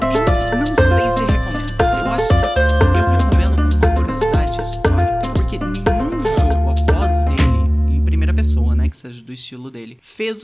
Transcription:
0.02 D1 C4 E5
0.14 A4, shaker
0.27 F4 D5, kick, shaker
0.34 shaker
0.40 shaker
0.47 shaker
0.52 cross-stick
0.66 shaker
0.78 F2 D4 C5, kick, cross-stick, shaker
0.91 F4, shaker
1.04 D1
1.16 C4, shaker
1.28 C4 D5, kick, shaker
1.42 shaker
1.46 shaker
1.51 D4, shaker
1.55 shaker
1.59 shaker
1.64 shaker
1.68 shaker
1.79 F4 F5, kick, cross-stick, shaker
1.84 shaker
1.87 shaker
1.90 C4, shaker
1.93 shaker
1.96 shaker
2.00 shaker
2.03 D1 C4, shaker
2.18 A4, shaker
2.30 F2 F4 D5, kick, shaker
2.43 D5, cross-stick, shaker
2.56 D2 C5
2.69 shaker
2.81 F2 D4, kick, cross-stick, shaker
2.94 F4
3.07 F2
3.19 C2 C4, shaker
3.32 D2 C4, kick, shaker
3.45 shaker
3.58 D4
3.71 shaker
3.83 F4, kick, cross-stick, shaker
3.96 C4, shaker
4.08 D1 C4
4.21 A4, shaker
4.34 F4, kick, shaker
4.47 shaker
4.59 cross-stick
4.73 shaker
4.85 F2 D4, kick, cross-stick, shaker
4.98 F4, shaker
5.10 D1
5.23 C4, shaker
5.35 C4, kick, shaker
5.49 shaker
5.61 D4
5.75 shaker
5.86 F4, kick, cross-stick, shaker
5.99 C4, shaker
6.12 D1 C4
6.25 A4, shaker
6.37 D2 F4, kick, shaker
6.50 cross-stick, shaker
6.77 shaker
6.88 D4, kick, cross-stick, shaker
7.01 F4, shaker
7.26 C4
7.39 D2 C4, kick, clap, floor tom

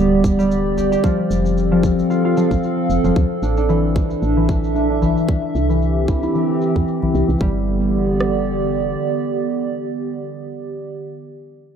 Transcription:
Already playing: D1 D3 G3 B3 G4 C5 D5
0.24 kick, udu, cabasa
0.39 G3, cabasa
0.51 cabasa
0.77 G4, udu, cabasa
0.92 G4, cabasa
1.04 F3, kick, cabasa
1.27 F1 C4, cabasa
1.46 cabasa
1.57 A4, cabasa
1.72 F3
1.83 kick, udu, cabasa
1.99 F5, cabasa
2.10 F4, cabasa
2.25 F4
2.37 F3, cabasa
2.51 A1, kick, cabasa
2.63 cabasa
2.90 F1, cabasa
3.04 F1 F3, cabasa
3.16 D2, kick, cabasa
3.42 A1 D4, cabasa
3.57 D4, cabasa
3.69 E3 D4, cabasa
3.95 kick, udu, cabasa
4.09 E5, cabasa
4.22 A1, cabasa
4.37 E3
4.49 kick, udu, cabasa
4.64 cabasa
4.75 D4, cabasa
4.90 D4
5.02 E3, udu, cabasa
5.17 cabasa
5.28 E3, kick, cabasa
5.55 C2 G4, cabasa
5.69 E3, cabasa
5.79 C4, cabasa
6.08 E4, kick, udu, cabasa
6.23 E4, cabasa
6.35 E3, cabasa
6.61 cabasa
6.76 E2, kick, cabasa
6.88 cabasa
7.02 E3, udu
7.14 C2, cabasa
7.29 C2, cabasa
7.41 G1 D3 G3, kick
7.50 B3
7.58 G4
7.65 D5
8.21 cross-stick

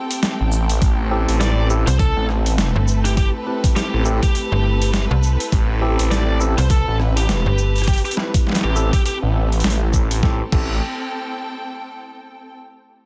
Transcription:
Already playing: A3 C4 G4 A4 G5
0.11 closed hi-hat
0.23 snare, closed hi-hat
0.40 A1
0.52 shaker
0.69 closed hi-hat
0.82 A1 E4, kick, closed hi-hat
1.11 C4 E4 G4 A4
1.28 A1, closed hi-hat
1.33 B4
1.40 D5, snare, closed hi-hat
1.70 C4 E4 G4 A4, shaker
1.87 C2 C5, closed hi-hat
1.99 A4, kick, closed hi-hat
2.17 A1
2.29 cross-stick
2.46 closed hi-hat
2.58 snare, closed hi-hat
2.76 G1
2.88 shaker
3.05 G4, cross-stick, closed hi-hat
3.17 G4, kick, closed hi-hat
3.47 C4 E4 G4 B4
3.64 kick, closed hi-hat
3.76 G4, snare, closed hi-hat
3.93 A1
4.05 C4 E4 G4 A4, shaker
4.23 G4, kick, closed hi-hat
4.35 closed hi-hat
4.52 G1
4.82 closed hi-hat
4.94 snare, closed hi-hat
5.11 C2
5.23 shaker
5.40 closed hi-hat
5.52 A1, kick, closed hi-hat
5.82 C4 E4 G4 A4
5.99 A1, closed hi-hat
6.11 D5, snare, closed hi-hat
6.40 C4 E4 G4 A4, shaker
6.58 C2 C5, closed hi-hat
6.70 A4, kick, closed hi-hat
6.87 A1
7.00 cross-stick
7.17 G4, closed hi-hat
7.29 snare, closed hi-hat
7.46 G1
7.58 shaker
7.76 closed hi-hat
7.78 cross-stick, closed hi-hat
7.84 closed hi-hat
7.88 G4, kick, closed hi-hat
7.93 closed hi-hat
7.96 closed hi-hat
8.05 G4, closed hi-hat
8.11 closed hi-hat
8.17 C4 E4 G4 B4, cross-stick, snare
8.34 kick, closed hi-hat
8.47 snare
8.49 snare
8.52 snare
8.55 snare, closed hi-hat
8.61 A1 G4, snare
8.76 C4 E4 G4 A4, shaker
8.93 G4, kick, closed hi-hat
9.06 G4, closed hi-hat
9.22 A1
9.52 closed hi-hat
9.60 closed hi-hat
9.64 A1, snare, closed hi-hat
9.70 closed hi-hat
9.93 kick, shaker
10.11 closed hi-hat
10.23 A1 C4 E4 G4 A4, kick, snare
10.33 A4
10.43 G5
10.52 A1 C4 E4 G4 A4, kick, crash

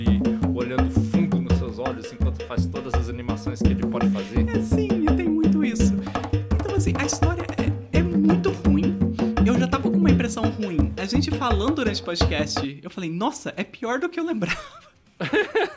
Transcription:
0.06 G3, bombo low, djembe slap, high conga
0.21 C4, cowbell
0.25 A3, djembe slap
0.42 C4, djembe slap, djembe tone, low conga, djembe bass
0.59 cowbell, djembe slap, high conga
0.78 C4, bombo rim, bombo low, cowbell
0.96 A3, bombo rim, djembe bass
1.14 G3, bombo rim, cowbell, djembe slap, high conga, djembe tone
1.32 F3, djembe slap
1.50 F3, bombo rim, bombo low, cowbell, djembe slap, low conga, djembe bass
1.67 djembe slap, high conga
1.86 bombo rim, cowbell, djembe tone
2.04 cowbell
2.20 bombo low, djembe slap, high conga
2.40 cowbell
2.57 djembe tone, low conga, djembe bass
2.75 bombo rim, cowbell, djembe slap, high conga
2.93 bombo rim, bombo low, cowbell, djembe bass
3.11 djembe bass
3.29 cowbell, djembe slap, djembe tone, high conga
3.46 djembe slap, djembe tone
3.61 G3 A3, bombo low, djembe tone, djembe bass
3.65 cowbell, high conga, low conga
3.82 A3, djembe slap, high conga
3.95 A3
4.01 G3, bombo rim, cowbell, djembe tone
4.19 cowbell
4.36 A3, bombo low, djembe slap, high conga, djembe tone
4.54 A3, cowbell, djembe tone, high conga
4.72 C4, djembe tone, djembe bass, low conga
4.90 A3, cowbell, djembe slap, high conga
5.08 C4, bombo rim, bombo low, cowbell
5.26 A3, bombo rim
5.43 G3, bombo rim, cowbell, djembe slap, djembe tone
5.63 A3
5.73 A3
5.79 G3, bombo low, cowbell, high conga, low conga, djembe bass
5.98 djembe slap, high conga
6.06 djembe slap
6.15 bombo rim, cowbell, djembe slap, djembe tone
6.24 djembe slap
6.33 cowbell, djembe bass
6.51 bombo low, djembe slap, high conga
6.59 djembe slap
6.68 cowbell, djembe slap, high conga
6.78 djembe bass
6.87 djembe tone, djembe bass, low conga
6.95 djembe slap
7.03 cowbell, djembe slap
7.05 djembe slap
7.13 djembe slap
7.22 bombo rim, bombo low, cowbell, djembe bass
7.40 bombo rim, djembe slap
7.49 djembe slap
7.58 bombo rim, cowbell, djembe slap, high conga, djembe tone
7.67 djembe bass
7.93 F3, bombo low, cowbell, high conga, low conga, djembe bass
8.11 G3, djembe slap, high conga
8.24 G3
8.29 F3, bombo rim, cowbell, djembe slap, djembe tone
8.47 cowbell, djembe tone
8.65 G3, bombo low, djembe slap, high conga
8.83 G3, cowbell, djembe tone, high conga
9.01 A3, djembe tone, low conga, djembe bass
9.19 A3, cowbell, djembe slap, high conga
9.37 G3, bombo rim, bombo low, cowbell, djembe tone
9.55 F3, bombo rim, djembe slap
9.72 bombo rim, cowbell, djembe slap, djembe tone
9.85 A3
9.94 G3
10.02 G3
10.08 F3, bombo rim, bombo low, cowbell, djembe tone, low conga, djembe bass
10.26 djembe slap, high conga
10.43 bombo rim, cowbell, djembe tone
10.63 cowbell
10.79 bombo low, djembe slap, djembe tone, high conga
10.98 cowbell
11.15 bombo rim, djembe slap, djembe tone, high conga, djembe bass, low conga
11.32 cowbell, djembe slap, djembe tone, high conga
11.50 bombo rim, bombo low, cowbell, djembe slap
11.68 djembe slap, high conga
11.86 bombo rim, cowbell, djembe slap, high conga, djembe tone
12.04 bombo rim
12.21 bombo low, cowbell, djembe slap, high conga, low conga, djembe bass, shekere
12.39 djembe slap, high conga, djembe tone
12.56 bombo rim, cowbell, djembe slap, djembe tone

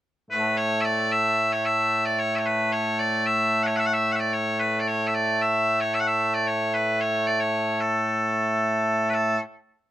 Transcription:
0.31 A2 A3 B4
0.57 C#5
0.81 E5
0.85 D5
1.12 E5
1.52 C#5
1.65 E5
2.05 D5
2.19 C#5
2.35 C#5 E5
2.46 B4
2.72 C#5
2.99 D5
3.26 E5
3.63 C#5 F#5
3.76 E5 F#5
3.86 F#5
3.93 E5
4.12 E5 F#5
4.20 D5
4.33 C#5
4.60 B4
4.80 D5
4.87 C#5
5.07 E5
5.15 D5
5.42 E5
5.81 C#5
5.94 E5
6.00 F#5
6.07 E5
6.34 D5
6.47 C#5
6.74 B4
7.01 C#5
7.27 D5
7.40 C#5
7.81 A4
9.09 B4
9.14 A4

